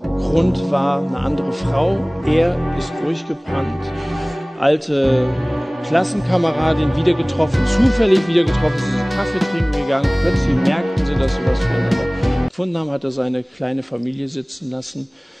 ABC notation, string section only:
X:1
M:4/4
L:1/8
Q:"Swing 16ths" 1/4=96
K:F#phr
V:1 name="String section"
[F,CE^A]4 [F,CEA]3 [E,DFG] | [E,DFG]2 z [E,DFG] [E,DFG]3 z | [B,,B,CD]4 [B,,B,CD]4 | [G,DFB]2 z [G,DFB] [G,DFB]3 z |
[F,CE^A]4 [F,CEA]3 [E,DFG] |]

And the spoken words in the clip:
Grund war eine andere Frau. Er ist durchgebrannt. Alte Klassenkameradin wieder getroffen, zufällig wieder getroffen, sie sind Kaffee trinken gegangen. Plötzlich merkten sie, dass sie was füreinander gefunden haben, hat er seine kleine Familie sitzen lassen.